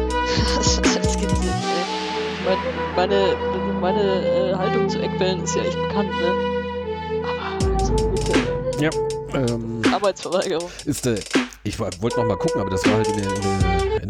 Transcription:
Already playing: B1 F#3 B3 D#4
0.10 B4, closed hi-hat
0.38 B1 B4
0.48 closed hi-hat
0.67 B1
0.85 A4, snare, clap, closed hi-hat
1.04 B1, closed hi-hat
1.09 closed hi-hat
1.13 closed hi-hat
1.18 closed hi-hat
1.23 B4, closed hi-hat
1.29 B1, closed hi-hat
1.35 closed hi-hat
1.41 F#4, open hi-hat
1.51 B2
1.60 E2 E3 G3 B3 G4, downlifter
1.88 A4
2.45 B4
2.64 C5
2.73 B4
2.92 A4
3.10 B4
3.39 B4
3.85 A4
4.04 B4
4.23 C5
4.61 G4
4.88 A4
5.45 B4
5.63 C5
5.73 B4
5.92 A4
6.11 B4
6.38 B4
6.85 A4
7.23 B4
7.42 G4
7.60 G4, closed hi-hat, impact
7.79 closed hi-hat
7.89 A4
7.98 closed hi-hat
8.17 closed hi-hat
8.21 closed hi-hat
8.26 closed hi-hat
8.31 closed hi-hat
8.35 snare, clap, closed hi-hat
8.45 B4
8.64 C5
8.73 B4, closed hi-hat
8.92 A4, closed hi-hat
9.10 closed hi-hat
9.48 closed hi-hat
9.85 snare, clap, closed hi-hat
10.04 closed hi-hat
10.23 closed hi-hat
10.32 closed hi-hat
10.42 closed hi-hat
10.60 closed hi-hat
10.79 closed hi-hat
10.98 closed hi-hat
11.17 closed hi-hat
11.21 closed hi-hat
11.26 closed hi-hat
11.31 closed hi-hat
11.35 snare, clap, closed hi-hat
11.73 closed hi-hat
11.92 closed hi-hat
12.10 B4, closed hi-hat
12.38 B4
12.48 closed hi-hat
12.85 A4, snare, clap, closed hi-hat
13.04 closed hi-hat
13.09 closed hi-hat
13.14 closed hi-hat
13.18 closed hi-hat
13.23 B4, closed hi-hat
13.29 closed hi-hat
13.35 closed hi-hat
13.42 G4, open hi-hat
13.60 A1 G4, closed hi-hat
13.79 C2, closed hi-hat
13.89 A4

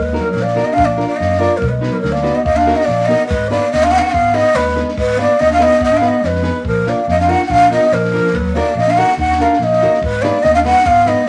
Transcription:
Already playing: D#2 G#3
0.02 B4
0.12 A#3 D#4 F#4 A#4, snare
0.20 F#3 A#4
0.29 F#3 A#4
0.34 A#1, snare
0.41 A#3 D5
0.48 snare
0.55 A#3 D#4 F#4 A#4, snare
0.63 B3 D#5
0.73 D4 F5
0.77 A#1, kick
0.85 A#3 D5
0.96 A#3 D4 F4 A#4, snare
1.07 A#3 D5
1.15 A#3 D#5
1.20 F#2, snare
1.33 A#3, snare
1.38 A#3 D4 F4 A#4 D5, snare
1.57 F#3 A#4
1.61 B1, kick
1.68 G#3 B4
1.81 B3 D#4 F#4 B4, snare
1.91 F#3 A#4
2.00 D2 F#3 A#4
2.05 snare
2.12 A#3 D5, snare
2.22 B3 D#4 F#4 B4, snare
2.34 B3 D#5
2.44 D#2 A#3 D#5, kick
2.56 D4 F5, snare
2.66 A#3 D#4 F#4 A#4, snare
2.76 B3 D#5
2.80 snare
2.85 A#1 A#3 D5
2.90 snare
3.01 snare
3.05 A#3 B3 D#4 D#5
3.10 F#4 A#4, snare
3.27 G#1 G#3 B4, kick
3.50 A#3 B3 D#4 G#4 B4 D5, snare
3.72 D#2 B3 D#5, snare
3.83 D4 F5, snare
3.91 B3 D#4 G#4 B4 F#5
3.95 D4 F5, snare
4.02 D#4 F#5, snare
4.11 G#1 B3 F5, kick
4.32 B3 D#4 G#4 B4 D#5
4.37 snare
4.54 D#2 G#3 B4, snare
4.68 snare
4.76 B3 D#4 G#4 B4, snare
4.88 snare
4.97 G#1 G#3 B4, kick
5.17 A#3 B3 D#4 G#4 B4 D5, snare
5.40 D#2 B3 D#5, snare
5.50 D4 F5, snare
5.58 B3 D#4 G#4 B4, snare
5.63 D#5
5.72 snare
5.79 G#1 B3, kick
5.84 D#5
5.92 D4, snare
5.97 B3 F5
6.01 B3 D#4 G#4 B4, snare
6.08 D#5
6.21 F2 G#3, snare
6.28 B4
6.35 snare
6.42 B3 D#4 G#4 B4, snare
6.64 A#1 F3 A#4, kick
6.85 A#3 D4 F4 A#4 D5, snare
7.07 F2 A#3 D#5, snare
7.19 D4 F5, snare
7.27 A#3 D4 D#4 F4 A#4 F#5, snare
7.42 D#4, snare
7.47 A#1 F#5, kick
7.51 D4 F5
7.70 A#3 B3 D4 F4 A#4 D#5, snare
7.91 A#1 F3 A#4, snare
8.05 snare
8.12 A#3 D4 F4 A#4, snare
8.27 snare
8.33 D#2 F#3 B4, kick
8.54 A#3 D#4 F#4 A#4 D5
8.58 snare
8.75 A#1 A#3 D#5, snare
8.87 D4 F5, snare
8.96 A#3 D#4 F#4 A#4 F#5, snare
9.12 snare
9.17 D#2 D#4 F#5, kick
9.32 snare
9.38 A#3 D4 D#4 F#4 A#4 F5, snare
9.53 snare
9.59 A#1 A#3, snare
9.63 D#5
9.73 snare
9.81 A#3 D#4 F#4 A#4, snare
9.94 snare
10.00 G#1 G#3 B4, kick
10.22 G#3 A#3 B3 D#4 G#4 B4 D5, snare
10.42 D#2 B3 D#5, snare
10.55 D4 F5, snare
10.64 G#3 B3 D#4 G#4 B4 F#5, snare
10.77 snare
10.84 G#1 B3 F5, kick
11.04 G#3 B3 D#4 G#4 B4 D#5, snare
11.25 G#3

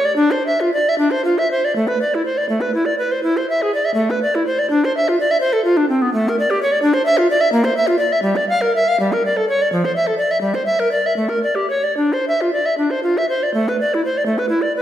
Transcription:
0.05 D5
0.16 D4
0.31 C5
0.47 E5
0.61 F4
0.74 D5
0.89 E5
0.98 D4
1.11 C5
1.25 F4
1.38 E5
1.51 C5
1.65 D5
1.76 A3
1.88 B4
2.02 D5
2.15 E4
2.25 C5
2.38 D5
2.49 A3
2.61 B4
2.74 E4
2.85 D5
2.99 B4
3.11 C5
3.23 E4
3.37 C5
3.50 E5
3.62 G#4
3.74 D5
3.85 E5
3.94 A3
4.10 B4
4.23 D5
4.35 E4
4.47 C5
4.59 D5
4.70 D4
4.85 C5
4.97 E5
5.08 F4
5.20 D5
5.31 E5
5.41 C5
5.53 A4
5.65 F4
5.77 D4
5.89 C4
6.02 B3
6.13 A3
6.29 A#4
6.39 D5
6.50 G4
6.63 C#5
6.72 D5
6.82 D4
6.94 C5
7.06 E5
7.18 F4
7.31 D5
7.41 E5
7.52 A#3
7.64 C5
7.77 E5
7.87 F4
7.99 D5
8.12 E5
8.22 G3
8.36 D5
8.49 F5
8.61 A#4
8.76 E5
8.88 F5
9.00 G3
9.12 A#4
9.26 D5
9.37 A4
9.49 C#5
9.62 D5
9.72 F3
9.85 C5
9.96 E5
10.07 A4
10.18 D5
10.31 E5
10.41 G3
10.54 C5
10.66 E5
10.80 A#4
10.92 D5
11.06 E5
11.16 A3
11.29 A#4
11.43 D5
11.55 G4
11.70 C#5
11.84 D5
11.97 D4
12.13 C5
12.28 E5
12.41 F4
12.53 D5
12.66 E5
12.78 D4
12.90 C5
13.03 F4
13.18 E5
13.29 C5
13.43 D5
13.54 A3
13.68 B4
13.81 D5
13.94 E4
14.05 C5
14.17 D5
14.26 A3
14.38 B4
14.49 E4
14.62 D5
14.77 B4

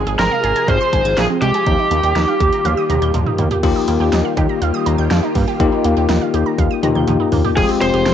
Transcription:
Already playing: C3 F3 G#3 F4 G#4
0.07 G#1 G#4, closed hi-hat
0.19 G#1 C4 A#4, snare, closed hi-hat
0.31 F5
0.44 G#1 G#4, closed hi-hat
0.56 G#5, closed hi-hat
0.68 G#1 C5 F5, kick, closed hi-hat
0.81 C6
0.93 G#1 G#5, kick, closed hi-hat
1.05 G#1 G#6, closed hi-hat
1.17 A#1 F3 G#4, snare, closed hi-hat
1.30 C4
1.42 C2 G#3 G4, closed hi-hat
1.54 G#4, closed hi-hat
1.67 D#2 D#3 F3 G3 A#3 F4 G4, kick, closed hi-hat
1.79 D#4
1.91 D#2 A#3, closed hi-hat
2.03 D#2 G4, closed hi-hat
2.16 D#2 D#4, snare, closed hi-hat
2.28 F5
2.40 D#2 G4, kick, closed hi-hat
2.53 A#5, closed hi-hat
2.65 D#2 F5, closed hi-hat, high tom
2.77 D#6
2.89 D#2 A#5, closed hi-hat, mid tom
3.02 D#2 G6, closed hi-hat
3.14 D#2 F3, closed hi-hat, mid tom
3.26 D#4, mid tom
3.38 D#2 A#3, closed hi-hat, floor tom
3.51 G4, closed hi-hat, floor tom
3.63 D#2 D#3 F3 G3 A#3 D#4 F4 G4, kick, closed hi-hat, crash
3.76 D#4
3.88 D#2 A#3, closed hi-hat
4.00 D#2 G4
4.12 D#2 D#4, snare, closed hi-hat
4.25 F5
4.37 D#2 G4, kick, closed hi-hat
4.49 A#5
4.62 D#2 F5, closed hi-hat
4.74 D#6
4.86 D#2 A#5, closed hi-hat
4.98 D#2 G6
5.11 F2 F3, snare, closed hi-hat
5.23 D#4
5.35 G2 A#3, kick, open hi-hat
5.48 G4
5.60 D#2 F3 A#3 D#4 F4 G4, kick, closed hi-hat
5.72 D#4
5.84 D#2 A#3, closed hi-hat
5.97 D#2 G4
6.09 D#2 D#4, snare, closed hi-hat
6.21 F5
6.34 D#2 G4, closed hi-hat
6.46 A#5
6.58 D#2 F5, kick, closed hi-hat, high tom
6.71 D#6
6.83 D#2 A#3 D#4 F4 G4 A#5, closed hi-hat, mid tom
6.95 D#2 G6, mid tom
7.07 D#2 F3, closed hi-hat, mid tom
7.20 D#4
7.32 D#2 A#3, floor tom, open hi-hat
7.44 G4, floor tom
7.57 F1 F3 G#3 C4 F4 G4 G#4, kick, closed hi-hat, crash
7.69 C4, closed hi-hat
7.81 F1 G#3 C5, closed hi-hat
7.94 F1 G4, closed hi-hat
8.06 F1 C4, snare, closed hi-hat

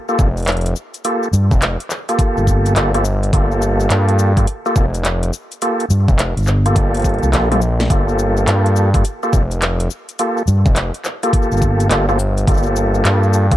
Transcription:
0.09 A#3 F4 G4 A4, shaker
0.19 F1, kick, cross-stick, shaker
0.37 closed hi-hat, shaker
0.40 closed hi-hat
0.42 closed hi-hat
0.45 clap, closed hi-hat
0.48 closed hi-hat, shaker
0.52 closed hi-hat
0.57 closed hi-hat
0.61 closed hi-hat
0.66 closed hi-hat, shaker
0.76 shaker
0.94 closed hi-hat, shaker
1.05 A#3 F4 G4 A4, closed hi-hat, shaker
1.23 shaker
1.33 G2, shaker
1.51 F1, kick, shaker
1.62 clap, closed hi-hat, shaker
1.80 closed hi-hat, shaker
1.90 clap, shaker
2.09 A#3 F4 G4 A4, cross-stick, closed hi-hat, shaker
2.19 kick, closed hi-hat, shaker
2.37 G1, shaker
2.47 kick, shaker
2.66 closed hi-hat, shaker
2.76 G1 A#3 F4 G4 A4, clap, closed hi-hat, shaker
2.94 A#3 F4 G4 A4, cross-stick, closed hi-hat, shaker
3.05 shaker
3.23 closed hi-hat, shaker
3.33 G1 A#3 F4 G4 A4, kick, closed hi-hat, shaker
3.52 shaker
3.62 shaker
3.80 shaker
3.90 G2, clap, closed hi-hat, shaker
4.09 closed hi-hat, shaker
4.19 shaker
4.37 A#3 F4 G4 A4, kick, cross-stick, closed hi-hat, shaker
4.47 closed hi-hat, shaker
4.66 A#3 F4 G4 A4, shaker
4.76 F1, kick, cross-stick, shaker
4.81 cross-stick
4.85 cross-stick
4.90 cross-stick
4.94 cross-stick, closed hi-hat, shaker
4.97 cross-stick
5.00 cross-stick
5.02 cross-stick, clap, closed hi-hat, shaker
5.23 closed hi-hat, shaker
5.33 shaker
5.52 closed hi-hat, shaker
5.62 A#3 F4 G4 A4, closed hi-hat, shaker
5.80 closed hi-hat, shaker
5.90 G2, shaker
6.08 F1, kick, shaker
6.19 clap, closed hi-hat, shaker
6.37 G1, closed hi-hat, shaker
6.39 shaker
6.42 shaker
6.44 shaker
6.46 clap, shaker
6.47 shaker
6.66 A#3 F4 G4 A4, cross-stick, closed hi-hat, shaker
6.76 G1, kick, closed hi-hat, shaker
6.94 closed hi-hat, shaker
6.97 closed hi-hat
6.99 closed hi-hat
7.02 kick, closed hi-hat, shaker
7.09 closed hi-hat
7.14 closed hi-hat
7.18 closed hi-hat
7.23 C2, shaker
7.33 A#1 A#3 F4 G4 A4, snare, clap, closed hi-hat, shaker
7.52 A#3 F4 G4 A4, closed hi-hat, high tom, shaker
7.62 shaker
7.80 snare, closed hi-hat, shaker
7.90 G1 A#3 F4 G4 A4, kick, closed hi-hat, shaker
8.09 shaker
8.19 shaker
8.37 shaker
8.47 G2, clap, closed hi-hat, shaker
8.66 closed hi-hat, shaker
8.76 shaker
8.94 A#3 F4 G4 A4, kick, cross-stick, closed hi-hat, shaker
9.05 closed hi-hat, shaker
9.23 A#3 F4 G4 A4, shaker
9.33 F1, kick, cross-stick, shaker
9.51 closed hi-hat, shaker
9.62 clap, closed hi-hat, shaker
9.80 closed hi-hat, shaker
9.90 shaker
10.09 closed hi-hat, shaker
10.19 A#3 F4 G4 A4, closed hi-hat, shaker
10.37 shaker
10.48 G2, shaker
10.66 F1, kick, shaker
10.76 clap, closed hi-hat, shaker
10.94 closed hi-hat, shaker
11.05 clap, shaker
11.23 A#3 F4 G4 A4, cross-stick, closed hi-hat, shaker
11.33 kick, closed hi-hat, shaker
11.42 shaker
11.52 G1, shaker
11.57 shaker
11.62 kick, shaker
11.80 closed hi-hat, shaker
11.90 G1 A#3 F4 G4 A4, clap, closed hi-hat, shaker
12.09 A#3 F4 G4 A4, cross-stick, shaker
12.19 shaker
12.38 closed hi-hat, shaker
12.47 G1 A#3 F4 G4 A4, kick, closed hi-hat, shaker
12.51 shaker
12.54 shaker
12.57 shaker
12.63 shaker
12.66 shaker
12.76 shaker
12.95 shaker
13.05 G2, clap, closed hi-hat, shaker
13.23 shaker
13.33 shaker
13.52 A#3 F4 G4 A4, kick, cross-stick, closed hi-hat, shaker

